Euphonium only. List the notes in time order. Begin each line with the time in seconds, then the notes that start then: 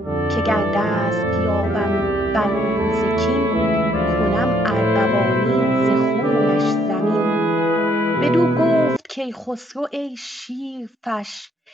0.05 D3
0.44 E3
0.84 F3
1.62 G3
2.38 A3
3.53 E3
3.92 F3
4.68 A3
5.45 G3
5.82 A3
6.22 B3
6.60 A3
7.00 G#3
7.37 E3
7.76 G#3
8.15 B3
8.54 A3
8.93 A3